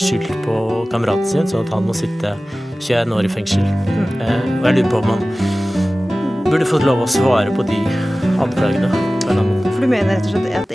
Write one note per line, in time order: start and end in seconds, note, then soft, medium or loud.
0.00 0.27 G4 medium
0.12 0.29 E3 medium
0.29 0.57 D3 medium
0.29 0.67 F#4 medium
0.69 0.88 B3 medium
0.69 1.08 F#4 medium
0.91 1.10 A3 medium
1.10 1.30 G3 medium
1.10 2.69 G4 medium
1.31 1.51 F#3 medium
1.52 1.71 E3 medium
1.74 1.92 F#3 soft
1.95 2.23 E3 medium
2.33 2.52 D3 medium
2.52 2.71 C3 medium
2.72 2.91 D3 medium
2.93 3.12 E3 medium
3.14 3.32 F#3 medium
3.33 3.51 G3 medium
3.51 3.81 G2 medium
3.51 3.87 D3 medium
3.51 3.87 B3 medium
3.87 4.08 A2 medium
3.87 4.06 E3 medium
3.87 4.07 C4 medium
4.07 4.25 C3 medium
4.07 4.26 A3 medium
4.27 4.57 C3 medium
4.27 4.45 D3 medium
4.27 4.45 B3 loud
4.46 4.64 E3 medium
4.46 4.64 C4 medium
4.65 4.94 B2 medium
4.65 4.82 F#3 medium
4.65 4.83 D4 loud
4.84 5.01 A3 medium
4.84 5.02 F#4 loud
5.03 5.31 A2 medium
5.03 5.19 G3 medium
5.03 5.20 E4 loud
5.20 5.37 A3 medium
5.20 5.38 F#4 medium
5.39 5.68 G2 medium
5.39 5.72 G3 medium
5.39 5.73 E4 medium
5.75 6.03 F#2 medium
5.75 6.08 F#3 medium
5.75 6.09 D4 medium
6.10 6.39 B2 medium
6.10 6.44 G3 medium
6.10 6.44 E4 medium
6.45 6.74 D3 medium
6.45 6.79 A3 medium
6.45 6.79 F#4 loud
6.79 7.09 B2 medium
6.79 7.13 C4 medium
6.79 7.14 A4 loud
7.14 7.43 G2 medium
7.14 7.65 B3 medium
7.14 7.66 G4 loud
7.50 7.68 G3 medium
7.68 7.85 G3 medium
7.68 7.87 E4 loud
7.85 8.15 A2 medium
7.85 8.20 E3 medium
7.85 8.21 C4 medium
8.22 8.51 B2 medium
8.22 8.40 F#3 medium
8.22 8.40 D4 medium
8.40 8.58 D3 medium
8.40 8.58 B3 medium
8.56 8.86 C3 medium
8.56 8.75 E3 medium
8.56 8.75 C4 loud
8.75 8.92 F#3 medium
8.75 8.93 D4 loud
8.93 9.22 B2 medium
8.93 9.27 G3 medium
8.93 9.27 E4 loud
9.29 9.57 G2 medium
9.29 9.62 A3 medium
9.29 9.63 F#4 loud
9.65 9.93 A2 medium
9.65 9.98 A3 medium
9.65 9.99 F#4 loud
10.01 10.29 G#2 medium
10.01 10.34 G#3 medium
10.01 10.34 E4 loud
10.35 10.64 A2 medium
10.35 10.52 A3 medium
10.35 10.53 F#4 loud
10.54 10.64 C4 medium
10.54 10.64 A4 medium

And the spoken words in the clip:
skyldt på kameraten sin, sånn at han må sitte 21 år i fengsel. Mm. Eh, og jeg lurer på om han burde fått lov å svare på de anklagene på en eller annen måte. For du mener rett og slett at